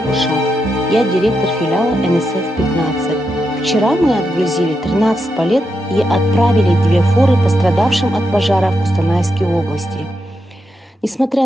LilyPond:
<<
  \new Staff \with { instrumentName = "Violin section" } { \time 4/4 \key g \minor \tempo 4 = 41 g''8 g''8 g''8 g''8 fis''8 fis''8 fis''8 fis''8 | g''1 | }
  \new Staff \with { instrumentName = "Violin section" } { \time 4/4 \key g \minor a'4 a'2. | bes'1 | }
  \new Staff \with { instrumentName = "Harp" } { \time 4/4 \key g \minor \tuplet 3/2 { <c g'>8 c'8 g'8 ees''8 c''8 g'8 d8 c'8 fis'8 d''4 fis'8 } | <g, g bes d' bes'>1 | }
  \new Staff \with { instrumentName = "Viola section" } { \time 4/4 \key g \minor <c' ees'>8 <c' ees'>8 <c' ees'>8 <c' ees'>8 <c' d'>8 <c' d'>8 <c' d'>8 <c' d'>8 | <bes d'>1 | }
  \new Staff \with { instrumentName = "Cello section" } { \clef bass \time 4/4 \key g \minor c,8 c,8 c,8 c,8 d,8 d,8 d,8 d,8 | g,1 | }
>>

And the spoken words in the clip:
гульшат я директор филиала нсф 15 Вчера мы отгрузили 13 палет и отправили две фуры пострадавшим от пожара в Кустанайской области. Несмотря